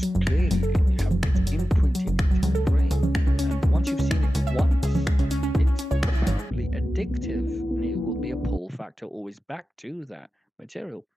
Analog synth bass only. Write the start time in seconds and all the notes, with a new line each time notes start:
0.15 F#1
0.51 F#1
0.99 F#1
1.35 F#1
1.71 F#1
2.07 F#1
2.43 C#2
2.91 C#2
3.27 C#2
3.63 C#2
3.99 C#2
4.35 C#2
4.83 C#2
5.19 C#2
5.55 C#2
5.91 C#2
6.27 G#1
6.51 B1
8.43 B1